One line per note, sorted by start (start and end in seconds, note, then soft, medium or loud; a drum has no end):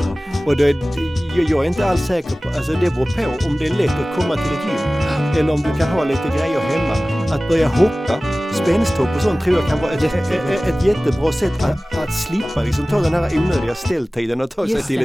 0.00 0.13 E1 medium
0.00 0.10 D4 medium
0.00 0.10 G4 medium
0.00 shekere medium
0.16 0.47 G4 medium
0.31 0.42 B3 medium
0.31 0.42 D4 medium
0.31 0.43 G4 medium
0.31 shekere medium
0.49 0.76 E1 medium
0.49 0.80 B4 medium
0.59 shekere medium
0.67 shekere soft
0.81 0.95 B1 medium
0.81 0.91 B3 medium
0.81 0.92 D4 medium
0.81 0.93 G4 medium
0.81 shekere soft
0.92 shekere medium
0.97 1.37 E1 medium
0.97 1.28 B4 medium
1.16 shekere medium
1.29 1.40 B3 medium
1.29 1.40 D4 medium
1.29 1.41 G4 medium
1.29 1.45 B4 medium
1.45 1.73 E1 medium
1.45 1.77 G4 medium
1.45 shekere medium
1.72 1.87 B3 medium
1.72 shekere medium
1.77 1.92 A1 medium
1.77 1.88 D4 medium
1.77 1.89 G4 medium
1.77 2.09 A4 medium
1.87 shekere soft
1.92 2.08 B1 medium
1.92 2.03 A3 medium
1.92 2.03 D4 medium
1.92 2.04 F#4 medium
1.96 shekere medium
2.05 shekere soft
2.21 2.35 A3 medium
2.21 shekere soft
2.25 2.36 D4 medium
2.25 2.36 F#4 medium
2.25 shekere medium
2.42 2.70 B1 medium
2.42 2.57 B4 medium
2.53 shekere medium
2.58 2.74 C#5 medium
2.73 2.88 F#2 medium
2.73 2.84 A3 medium
2.73 2.84 D4 medium
2.73 2.85 F#4 medium
2.73 3.06 A4 medium
2.85 shekere medium
2.90 3.30 B1 medium
2.90 shekere soft
3.06 3.22 B4 medium
3.06 shekere medium
3.17 3.32 A3 medium
3.17 shekere soft
3.22 3.33 D4 medium
3.22 3.34 F#4 medium
3.22 3.38 A4 medium
3.33 shekere soft
3.39 3.67 B1 medium
3.39 3.70 B4 medium
3.39 shekere medium
3.50 shekere soft
3.58 shekere soft
3.65 shekere medium
3.70 3.85 B2 medium
3.70 3.81 A3 medium
3.70 3.82 F#4 medium
3.70 3.87 B4 medium
3.70 shekere soft
3.86 4.00 D2 medium
3.86 4.17 D3 medium
3.86 3.97 E3 medium
3.86 4.18 B3 medium
3.86 3.98 D4 medium
3.86 3.98 F#4 medium
3.86 4.19 A4 medium
3.86 muted steel-string acoustic guitar stroke medium
3.86 shekere medium
4.19 4.28 C#3 medium
4.19 4.29 E3 medium
4.19 4.30 A3 medium
4.19 4.28 A3 medium
4.19 4.31 D4 medium
4.19 4.31 F#4 medium
4.19 4.36 B4 medium
4.19 shekere medium
4.35 4.49 A1 medium
4.35 4.72 F#3 medium
4.35 4.70 D4 loud
4.35 4.67 F#4 medium
4.35 shekere soft
4.44 shekere medium
4.53 shekere soft
4.62 shekere soft
4.67 4.78 E3 medium
4.67 5.19 E3 medium
4.67 4.78 A3 medium
4.67 5.19 C#4 loud
4.67 4.79 D4 medium
4.67 4.80 F#4 medium
4.67 4.99 B4 medium
4.77 shekere medium
4.86 5.12 D2 medium
4.93 shekere soft
5.00 5.31 A4 medium
5.00 shekere medium
5.17 5.49 D3 medium
5.17 5.31 D3 medium
5.17 5.27 E3 medium
5.17 5.27 A3 medium
5.17 5.49 B3 medium
5.17 5.27 D4 medium
5.17 5.28 F#4 medium
5.25 shekere soft
5.32 5.60 D2 medium
5.32 5.63 F#4 medium
5.32 shekere medium
5.57 shekere medium
5.64 5.79 D2 medium
5.64 5.73 C#3 medium
5.64 5.74 E3 medium
5.64 5.72 A3 medium
5.64 5.75 A3 medium
5.64 5.75 D4 medium
5.64 5.76 F#4 medium
5.64 5.96 A4 medium
5.74 shekere soft
5.80 5.94 A1 medium
5.80 6.16 C#3 medium
5.80 5.91 E3 medium
5.80 6.14 A3 medium
5.80 5.91 B3 medium
5.80 5.91 C#4 medium
5.80 5.92 A4 medium
5.80 shekere medium
5.98 6.13 G4 medium
6.11 6.32 D3 medium
6.11 6.22 E3 medium
6.11 6.23 B3 medium
6.11 6.31 B3 medium
6.11 6.44 A4 medium
6.11 6.23 A4 medium
6.11 muted steel-string acoustic guitar stroke medium
6.11 shekere medium
6.28 6.42 E2 medium
6.28 7.59 E3 medium
6.28 7.58 C#4 loud
6.28 shekere soft
6.37 shekere medium
6.45 muted clean electric guitar stroke medium
6.53 shekere soft
6.61 6.71 B3 medium
6.61 6.72 C#4 medium
6.61 6.72 A4 medium
6.61 muted steel-string acoustic guitar stroke medium
6.70 shekere medium
6.77 7.04 A1 loud
6.77 7.08 A4 medium
6.86 shekere soft
6.95 shekere medium
7.09 7.23 A2 medium
7.09 7.19 E3 medium
7.09 7.20 B3 medium
7.09 7.20 C#4 medium
7.09 7.20 A4 medium
7.09 7.40 C#5 medium
7.20 shekere soft
7.24 7.51 A1 medium
7.24 shekere medium
7.41 7.72 B4 medium
7.51 shekere medium
7.57 7.71 B1 medium
7.57 7.68 E3 medium
7.57 7.68 B3 medium
7.57 7.68 C#4 medium
7.57 7.69 A4 medium
7.68 shekere soft
7.73 7.87 E1 medium
7.73 8.05 D3 medium
7.73 8.03 B3 medium
7.73 7.83 B3 medium
7.73 7.84 D4 medium
7.73 8.04 G4 medium
7.73 7.85 G4 medium
7.73 shekere medium
7.92 shekere soft
8.05 8.15 C#3 medium
8.05 8.15 A3 medium
8.05 8.16 B3 medium
8.05 8.17 D4 medium
8.05 8.17 G4 medium
8.05 8.21 B4 medium
8.05 shekere medium
8.21 8.36 B1 medium
8.21 8.57 G3 medium
8.21 8.57 D4 loud
8.21 8.52 A4 medium
8.21 shekere soft
8.32 shekere medium
8.41 shekere soft
8.49 shekere soft
8.54 9.05 E3 medium
8.54 8.64 B3 medium
8.54 9.06 C#4 loud
8.54 8.65 D4 medium
8.54 8.65 G4 medium
8.54 8.85 B4 medium
8.65 shekere medium
8.70 8.97 E1 loud
8.80 shekere soft
8.86 9.17 A4 medium
8.86 shekere medium
9.01 9.16 E2 medium
9.01 9.35 D3 medium
9.01 9.12 B3 medium
9.01 9.36 B3 medium
9.01 9.12 D4 medium
9.01 9.13 G4 medium
9.13 shekere soft
9.18 9.46 E1 medium
9.18 9.49 G4 medium
9.18 shekere medium
9.50 9.64 E1 medium
9.50 9.70 F#3 medium
9.50 9.60 B3 medium
9.50 9.71 D4 medium
9.50 9.61 D4 medium
9.50 9.62 G4 medium
9.50 9.81 B4 medium
9.61 shekere soft
9.67 9.80 B1 loud
9.67 10.00 D3 medium
9.67 9.77 A3 medium
9.67 10.00 A3 medium
9.67 9.77 D4 medium
9.67 9.78 F#4 medium
9.67 shekere medium
9.76 shekere soft
9.83 9.97 A4 medium
9.83 shekere soft
9.92 shekere soft
9.98 10.15 D3 medium
9.98 10.08 A3 medium
9.98 10.15 B3 medium
9.98 10.09 D4 medium
9.98 10.10 F#4 medium
9.98 10.29 B4 medium
9.98 shekere medium
10.08 shekere soft
10.14 10.28 F#2 medium
10.14 11.40 B3 medium
10.20 11.42 D3 medium
10.24 shekere medium
10.31 10.62 D5 medium
10.31 shekere soft
10.47 10.57 A3 medium
10.47 10.57 D4 medium
10.47 10.58 F#4 medium
10.56 shekere medium
10.63 10.90 B1 loud
10.63 muted clean electric guitar stroke medium
10.63 shekere soft
10.72 shekere soft
10.80 shekere medium
10.95 11.09 B2 medium
10.95 11.05 A3 medium
10.95 11.06 D4 medium
10.95 11.06 F#4 medium
10.95 11.26 D5 medium
10.95 shekere soft
11.11 11.38 B1 medium
11.11 shekere medium
11.27 11.58 B4 medium
11.37 shekere medium
11.43 11.57 B1 medium
11.43 11.53 A3 medium
11.43 11.54 D4 medium
11.43 11.54 F#4 medium
11.53 shekere soft
11.59 11.74 D2 medium
11.59 11.69 A3 medium
11.59 11.69 E4 medium
11.59 11.70 F#4 medium
11.59 13.52 E5 medium
11.59 13.51 F#5 medium
11.59 13.51 D6 medium
11.59 muted steel-string acoustic guitar stroke medium
11.59 muted clean electric guitar stroke medium
11.59 shekere medium
11.77 shekere soft
11.92 12.02 E3 medium
11.92 12.02 A3 medium
11.92 12.02 E4 medium
11.92 12.03 F#4 medium
11.92 12.07 B4 medium
11.92 shekere medium
12.08 12.21 A1 medium
12.08 12.38 A4 medium
12.08 shekere soft
12.17 shekere medium
12.26 shekere soft
12.32 shekere soft
12.40 12.50 E3 medium
12.40 12.50 A3 medium
12.40 12.51 E4 medium
12.40 12.71 B4 medium
12.44 12.52 F#4 medium
12.49 shekere medium
12.56 12.83 D2 medium
12.65 shekere soft
12.73 13.03 A4 medium
12.73 shekere medium
12.88 13.01 D3 medium
12.88 12.98 E3 medium
12.88 12.98 E4 medium
12.88 12.99 F#4 medium
12.97 shekere soft
13.04 13.30 D2 medium
13.04 13.35 F#4 medium
13.04 shekere medium
13.29 shekere medium
13.34 13.50 D2 medium
13.34 13.45 E3 medium
13.34 13.45 A3 medium
13.34 13.46 E4 medium
13.34 13.46 F#4 medium
13.34 13.67 A4 medium
13.45 shekere soft
13.51 13.66 A1 medium
13.51 13.62 E3 medium
13.51 13.62 B3 medium
13.51 13.62 C#4 medium
13.51 13.63 A4 loud
13.51 13.91 C#5 medium
13.51 13.91 A5 medium
13.51 13.91 B5 medium
13.51 shekere medium
13.68 13.84 G4 medium
13.68 shekere soft
13.82 13.91 E3 medium
13.82 13.91 B3 medium
13.82 13.91 A4 medium
13.82 muted steel-string acoustic guitar stroke medium
13.82 shekere medium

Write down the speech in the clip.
Ja. Och det, jag jag är inte alls säker på, alltså det beror på om det är lätt att komma till ett gym. Eller om du kan ha lite grejer hemma. Mm. Att börja hoppa, spänsthopp och sånt tror jag kan vara ett, Jättebra. ett, ett jättebra sätt Mm. att, att slippa liksom ta den här onödiga ställtiden och ta sig till det.